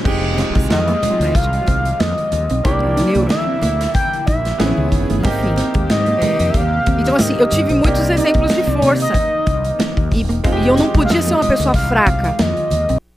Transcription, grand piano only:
X:1
M:4/4
L:1/8
Q:"Swing 16ths" 1/4=92
K:Fdor
V:1 name="Grand piano"
[A,CEG]8 | [B,D=EG]6 [=B,C^CE^G]2 | [B,CEG]6 [B,CEG]2 | [B,CEG]8 |
[A,CEFG]8 |]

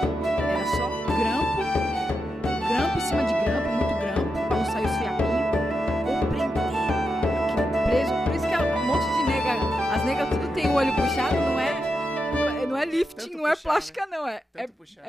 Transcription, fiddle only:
X:1
M:6/8
L:1/8
Q:3/8=117
K:D
V:1 name="Fiddle"
z e d b2 b | a3 g2 f | z2 f a2 f | e3 e2 d |
z6 | z6 | z6 | z6 |
z e d b2 b | a3 g g2 | z2 f a g f | e2 d e e d |
d z4 z |]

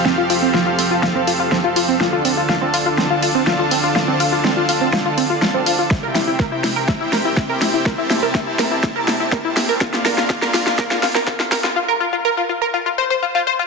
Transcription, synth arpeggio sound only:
X:1
M:4/4
L:1/16
Q:1/4=123
K:Cmix
V:1 name="Synth arpeggio sound"
C F F C F F C F F C F F C F F C | F F C F F C F F C F F C F F C F | F C F F C F F C F F C F F C F F | E B E E B E E B E E B E E B E E |
B E E B E E B E E B E E B E E B | F F B F F B F F B F F B F F B F | F B F F B F F B F F c c F F c F |]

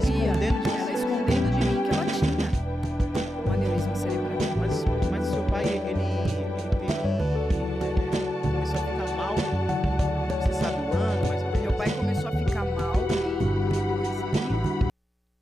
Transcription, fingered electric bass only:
X:1
M:4/4
L:1/16
Q:1/4=96
K:Edor
V:1 name="Fingered electric bass" clef=bass
C,,3 z4 z E,, B,,,2 z3 ^D,,2 | E,,,6 G,,,6 z A,,, z ^D,,, | E,,6 F,,6 z G,, D,,2- | D,,6 D,,6 z F,, z C,, |
D,,6 F,,6 z G,, z ^D,, | E,,,6 G,,,6 z A,,, z ^D,,, |]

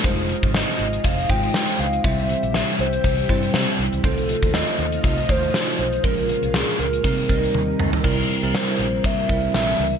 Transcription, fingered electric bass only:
X:1
M:4/4
L:1/16
Q:"Swing 16ths" 1/4=120
K:Cphr
V:1 name="Fingered electric bass" clef=bass
F,,,3 A,,,2 z A,,,2 F,,,2 A,,,2 z2 D,,2 | C,,3 B,,,2 z C,,2 C,,2 G,,2 C, z C,, D,, | C,,3 E,,2 z E,,2 C,,2 E,,2 z2 =B,,,2 | B,,,3 C,,2 z D,,2 C,2 C,,2 E,,2 D,, z |
C,,2 z C,, z2 B,,,2 z2 C,,2 B,,,2 D,,2 |]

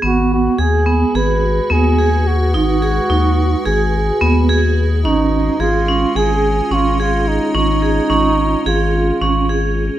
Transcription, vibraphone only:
X:1
M:9/8
L:1/8
Q:3/8=72
K:G#dor
V:1 name="Vibraphone"
B,2 G B, G2 B, G2 | D G D2 G2 B, G2 | C2 G C G2 C G2 | C G C2 G2 C G2 |]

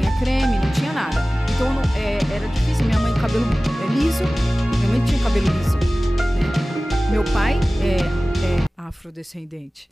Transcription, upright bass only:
X:1
M:4/4
L:1/16
Q:"Swing 16ths" 1/4=83
K:Fm
V:1 name="Upright bass" clef=bass
F,,,3 C,, z2 =A,,,2 F,,,6 B,,,2- | B,,,3 F,,, z2 D,,2 B,,,2 B,,,2 A,,,2 F,,,2 | F,,,3 C,, z2 A,,,2 F,,,6 F,,,2 |]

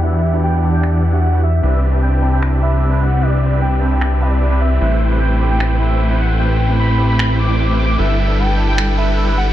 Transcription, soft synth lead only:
X:1
M:4/4
L:1/16
Q:1/4=151
K:Clyd
V:1 name="Soft synth lead"
e3 z g2 z g2 z f3 z e2 | e3 z g2 z g2 z e3 z f2 | d3 z g2 z g3 d3 z e2 | e3 z g2 z g2 z e3 z f2 |
g3 z b2 z b2 z d'3 z d'2 | e4 g2 z g2 z e3 z f2 |]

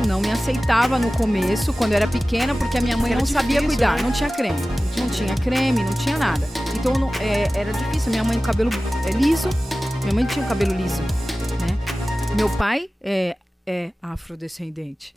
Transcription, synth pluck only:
X:1
M:4/4
L:1/16
Q:"Swing 16ths" 1/4=152
K:Bbdor
V:1 name="Synth pluck"
z2 b2 z2 b3 z b2 z2 b2 | z8 z2 b3 b2 z | z2 b2 z3 a2 a2 f3 z2 | z8 z2 b3 b2 z |
z2 b2 z2 b3 z b2 z2 b2 | z8 z2 b3 b2 z | z2 b2 z3 g2 g2 f3 z2 | z8 z2 b3 b2 z |]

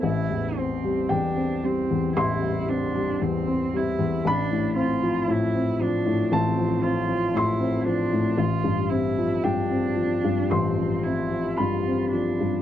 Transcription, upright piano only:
X:1
M:4/4
L:1/16
Q:1/4=57
K:Am
V:1 name="Upright piano"
z4 g4 c'8 | b8 a4 c'4 | z4 g4 c'4 b4 |]
V:2 name="Upright piano" clef=bass
A,,, E,, C G, E,, C G, E,, A,,, G, C G, E,, C G, E,, | A,,, A,, C F, A,, C F, A,, A,,, F, C F, A,, C F, A,, | A,,, G,, C F, G,, C F, G,, A,,, F, C F, G,, C F, G,, |]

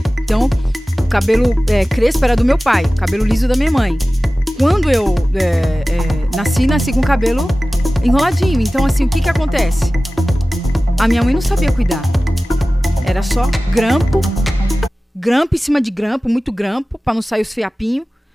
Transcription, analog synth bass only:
X:1
M:4/4
L:1/16
Q:"Swing 16ths" 1/4=129
K:Cm
V:1 name="Analog synth bass" clef=bass
z2 F,,,2 z F,,, z2 F,,2 z F,,,4 F,, | z2 F,,,2 z F,,, z2 F,,2 z F,,,4 F,, | z2 F,,,2 z F,,, z2 F,,2 z F,,,2 z2 F,,- | F,, z F,,,2 z F,,, z2 F,,2 z F,,,4 F,, |
z2 F,,,2 z F,,, z2 F,,2 z F,,,4 F,, | z2 F,,,2 z F,,, z2 F,,2 z F,,,4 F,, | z2 F,,,2 z F,,, z2 F,,2 z F,,,4 F,, | z2 F,,,2 z F,,, z2 F,,2 z F,,,4 F,, |]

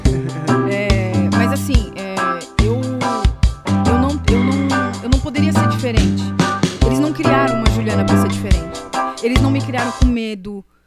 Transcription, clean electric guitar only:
X:1
M:4/4
L:1/8
Q:"Swing 16ths" 1/4=71
K:C
V:1 name="Clean electric guitar"
z [CEG] z [CEG] z [CEG] z [CEG] | z [B,DG] z [B,DG] z [B,DG] z [B,DG] | z [CEG] z [CEG] z [CEG] z [CEG] |]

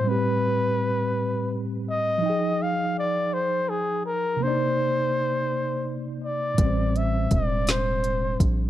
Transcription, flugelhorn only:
X:1
M:6/8
L:1/8
Q:3/8=55
K:Am
V:1 name="Flugelhorn"
B4 z ^d- | ^d f =d c _A _B | c4 z d- | d e d c2 z |]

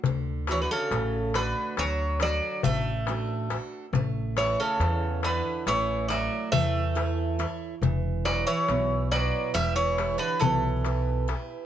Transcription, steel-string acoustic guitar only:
X:1
M:9/8
L:1/8
Q:3/8=46
K:D
V:1 name="Steel-string acoustic guitar"
D, [FAd] A, [DFA] D, [DFA] A, [DFA] [DFA] | A, [EAc] E, [EAc] A, [EAe] E, [EAc] [EAc] | E, [EGB] B,, [EBg] E, [EGB] B,, [EGB] [EGB] |]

